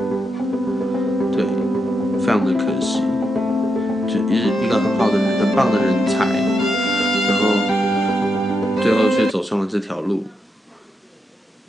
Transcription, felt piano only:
0.00 0.11 G3 medium
0.00 0.14 B3 medium
0.00 0.14 D4 medium
0.11 0.19 G3 medium
0.25 0.38 B3 medium
0.40 0.52 C4 medium
0.53 0.60 B3 medium
0.67 0.74 G3 medium
0.81 0.93 B3 medium
0.94 1.07 C4 medium
1.07 1.15 B3 medium
1.20 1.28 G3 loud
1.34 1.47 B3 medium
1.48 1.55 C4 medium
1.61 1.69 B3 medium
1.75 1.82 G3 medium
1.88 2.00 B3 medium
2.00 2.14 C4 medium
2.14 2.22 B3 medium
2.29 2.36 A3 medium
2.41 2.54 C4 medium
2.55 2.68 E4 medium
2.68 2.76 C4 medium
2.82 2.90 A3 medium
2.95 3.08 C4 medium
3.08 3.17 E4 medium
3.22 3.30 C4 medium
3.36 3.44 A3 medium
3.49 3.63 C4 medium
3.63 3.76 A3 medium
3.76 3.84 A4 medium
3.89 4.03 C4 medium
4.03 4.16 E4 medium
4.17 4.29 A3 medium
4.30 4.43 A3 medium
4.44 4.52 G3 loud
4.58 4.66 G3 medium
4.71 4.79 C4 medium
4.85 4.93 A3 medium
4.99 5.06 G3 medium
5.13 5.25 A3 medium
5.26 5.39 C4 medium
5.40 5.47 A3 medium
5.53 5.61 G3 medium
5.66 5.79 A3 medium
5.80 5.93 C4 medium
5.93 6.01 A3 medium
6.07 6.15 G3 medium
6.20 6.28 G3 medium
6.34 6.41 C4 medium
6.47 6.55 A3 medium
6.61 6.68 G3 medium
6.74 6.87 B3 medium
6.87 7.00 D4 medium
7.00 7.08 B3 medium
7.14 7.22 G3 medium
7.28 7.41 B3 loud
7.41 7.54 D4 medium
7.55 7.63 B3 medium
7.69 7.77 G3 loud
7.83 7.90 G3 medium
7.96 8.04 D4 medium
8.09 8.17 B3 medium
8.22 8.30 G3 medium
8.35 8.49 B3 medium
8.49 8.62 D4 medium
8.62 8.71 B3 loud
8.77 8.85 G3 medium
8.90 9.03 B3 medium
9.03 9.16 C4 medium
9.17 9.25 B3 medium

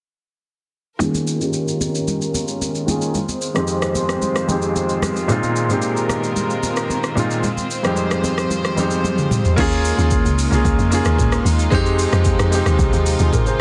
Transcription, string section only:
1.00 9.54 D#3 medium
1.00 9.54 G#3 medium
1.00 3.13 C#4 medium
1.00 9.54 F4 medium
1.00 3.13 A#4 medium
3.14 5.27 C4 medium
3.14 5.27 C5 medium
5.29 9.54 C4 medium
5.29 7.41 A#4 medium
7.43 9.55 C5 medium
9.58 11.70 C#3 medium
9.58 13.61 G#3 medium
9.58 11.70 A#3 medium
9.58 13.61 D#4 medium
9.58 13.61 F4 medium
11.72 13.61 C3 medium
11.72 13.61 F3 medium

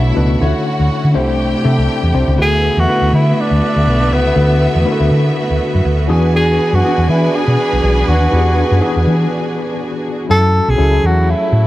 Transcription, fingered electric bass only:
0.00 0.11 B1 medium
0.16 0.35 C#2 medium
0.41 0.52 D2 loud
0.80 0.88 D2 medium
0.91 muted fingered electric bass stroke soft
1.04 1.13 D3 medium
1.15 1.53 C2 medium
1.65 1.76 C3 loud
1.78 1.87 C2 medium
2.03 2.12 E2 medium
2.15 2.25 C2 medium
2.28 2.36 C#2 medium
2.38 2.68 D2 medium
2.77 2.86 E2 medium
3.02 3.10 D2 medium
3.13 3.32 D3 medium
3.51 3.60 D2 medium
3.76 3.85 D2 medium
3.87 4.12 B1 loud
4.12 4.31 C#2 medium
4.36 4.66 D2 loud
4.75 4.84 E2 medium
5.00 5.09 D2 medium
5.11 5.30 D3 medium
5.50 5.58 D2 medium
5.75 5.83 F#2 medium
5.85 6.10 D2 loud
6.10 6.58 E2 medium
6.73 6.81 F#2 medium
6.98 7.06 E2 medium
7.09 7.28 E3 medium
7.48 7.56 B2 medium
7.73 7.81 B1 medium
7.84 8.02 B1 loud
8.08 8.26 D#2 medium
8.33 8.62 E2 medium
8.71 8.79 F#2 loud
8.96 9.04 E2 medium
9.07 9.26 E3 medium
10.30 10.59 F#2 loud
10.68 10.76 B1 medium
10.79 10.98 C#2 loud
11.03 11.33 E2 medium
11.52 11.67 A2 loud

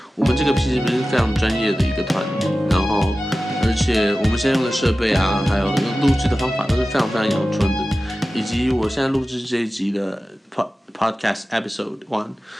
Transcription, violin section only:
0.26 0.71 G#5 loud
0.76 1.45 F#5 medium
1.51 1.77 E5 medium
1.79 2.07 D#5 medium
2.11 2.38 C#5 medium
2.71 3.16 G#5 loud
3.20 3.90 F#5 medium
3.95 4.22 E5 medium
4.24 4.51 D#5 medium
4.55 4.82 C5 medium
5.14 5.61 G#5 loud
5.66 6.35 F#5 medium
6.39 6.66 E5 medium
6.70 6.97 D#5 medium
7.00 7.27 C#5 medium
7.62 8.07 G#5 loud
8.08 8.79 F#5 medium
8.83 9.11 E5 medium
9.15 9.42 D#5 medium
9.45 9.72 C5 medium

